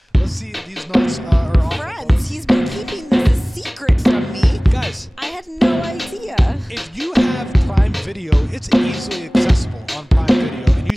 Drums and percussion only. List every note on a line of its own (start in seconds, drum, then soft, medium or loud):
0.15 kick medium
0.15 closed hi-hat medium
0.54 closed hi-hat medium
0.76 closed hi-hat soft
0.94 snare loud
0.94 closed hi-hat medium
1.32 kick medium
1.32 closed hi-hat medium
1.55 kick medium
1.71 closed hi-hat medium
2.09 kick medium
2.09 closed hi-hat medium
2.49 snare loud
2.49 closed hi-hat medium
2.71 closed hi-hat soft
2.88 closed hi-hat medium
3.12 snare soft
3.26 kick medium
3.26 closed hi-hat medium
3.65 closed hi-hat medium
3.89 kick medium
4.05 snare loud
4.05 closed hi-hat medium
4.43 kick medium
4.43 closed hi-hat medium
4.66 kick medium
4.82 closed hi-hat medium
5.22 closed hi-hat medium
5.61 snare loud
5.61 closed hi-hat medium
5.83 closed hi-hat soft
5.99 closed hi-hat medium
6.38 kick medium
6.38 closed hi-hat medium
6.77 closed hi-hat medium
7.00 closed hi-hat soft
7.15 snare loud
7.15 closed hi-hat medium
7.55 kick medium
7.55 closed hi-hat medium
7.77 kick medium
7.94 closed hi-hat medium
8.32 kick medium
8.32 closed hi-hat medium
8.72 snare loud
8.72 closed hi-hat medium
8.94 closed hi-hat soft
9.11 closed hi-hat medium
9.35 snare soft
9.49 kick medium
9.49 closed hi-hat medium
9.88 closed hi-hat medium
10.11 kick medium
10.28 snare loud
10.28 closed hi-hat medium
10.67 kick medium
10.67 closed hi-hat soft